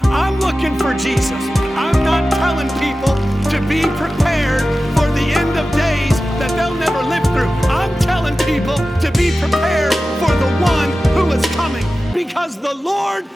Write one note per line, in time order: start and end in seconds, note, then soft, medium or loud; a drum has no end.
0.00 1.17 C2 medium
0.00 6.07 G3 medium
0.00 0.42 C4 medium
0.00 3.04 C4 medium
0.00 3.04 D#4 medium
0.00 3.04 G4 medium
0.00 kick medium
0.00 closed hi-hat medium
0.04 0.79 G4 soft
0.41 1.17 C4 soft
0.41 closed hi-hat medium
0.79 1.55 G4 soft
0.79 cross-stick medium
0.79 closed hi-hat medium
1.17 1.89 D2 medium
1.17 1.93 C4 soft
1.17 kick medium
1.17 closed hi-hat medium
1.55 2.31 G4 soft
1.55 kick medium
1.55 closed hi-hat medium
1.93 3.03 C2 medium
1.93 2.68 C4 soft
1.93 2.12 D#5 medium
1.93 kick medium
1.93 closed hi-hat medium
2.12 2.30 F5 medium
2.31 3.05 G4 soft
2.31 3.04 G5 medium
2.31 cross-stick medium
2.31 closed hi-hat medium
2.69 3.06 C4 medium
2.69 closed hi-hat medium
3.07 4.17 G1 medium
3.07 6.08 D3 medium
3.07 6.07 G3 medium
3.07 6.08 A#3 medium
3.07 9.11 F4 medium
3.07 kick medium
3.07 closed hi-hat medium
3.44 4.19 D4 medium
3.44 closed hi-hat medium
3.83 5.31 F4 soft
3.83 cross-stick medium
3.83 closed hi-hat medium
4.20 4.93 G#1 medium
4.20 4.96 D4 medium
4.20 kick medium
4.20 closed hi-hat medium
4.59 5.35 A#4 medium
4.59 closed hi-hat medium
4.97 5.69 G1 medium
4.97 5.72 D4 medium
4.97 kick medium
4.97 closed hi-hat medium
5.35 6.09 A#4 medium
5.35 cross-stick medium
5.35 closed hi-hat medium
5.72 6.10 G1 medium
5.72 6.10 D4 soft
5.72 closed hi-hat medium
6.10 7.21 A1 loud
6.10 9.11 C3 medium
6.10 9.11 F3 medium
6.10 9.12 A3 medium
6.10 9.11 A3 medium
6.10 kick loud
6.10 closed hi-hat medium
6.31 cross-stick soft
6.49 7.24 F4 soft
6.49 closed hi-hat medium
6.86 8.35 A4 medium
6.86 cross-stick loud
6.86 closed hi-hat medium
7.24 7.97 A1 medium
7.24 7.99 F4 medium
7.24 kick medium
7.24 closed hi-hat medium
7.63 8.38 C5 medium
7.63 kick medium
7.63 closed hi-hat medium
8.00 9.11 A1 medium
8.00 8.77 F4 soft
8.00 kick medium
8.00 closed hi-hat medium
8.39 9.13 C5 medium
8.39 snare medium
8.39 closed hi-hat medium
8.57 high tom medium
8.76 9.15 F4 medium
8.76 closed hi-hat medium
8.76 mid tom medium
8.95 floor tom medium
9.14 10.25 D#2 loud
9.14 12.13 A#2 medium
9.14 11.78 G3 medium
9.14 11.78 A#3 medium
9.14 11.78 G4 medium
9.14 kick loud
9.14 crash medium
9.14 ride medium
9.52 10.03 G3 medium
9.52 10.03 A#3 medium
9.52 9.89 D#4 medium
9.52 9.62 G4 medium
9.52 9.62 D#5 loud
9.52 ride medium
9.90 10.26 D#4 medium
9.90 10.30 C5 medium
9.90 snare loud
9.90 ride medium
10.28 11.00 F2 medium
10.28 10.38 D4 medium
10.28 10.37 A#4 medium
10.28 kick loud
10.28 ride medium
10.66 11.03 D#4 medium
10.66 11.76 A#4 medium
10.66 kick medium
10.66 ride medium
11.04 11.77 D#2 medium
11.04 11.39 G3 soft
11.04 11.39 A#3 soft
11.04 11.39 D#4 medium
11.04 kick medium
11.04 ride medium
11.43 snare loud
11.43 ride medium
11.80 12.13 G#1 medium
11.80 12.13 C3 medium
11.80 12.13 G#3 medium
11.80 12.13 D#4 medium
11.80 ride medium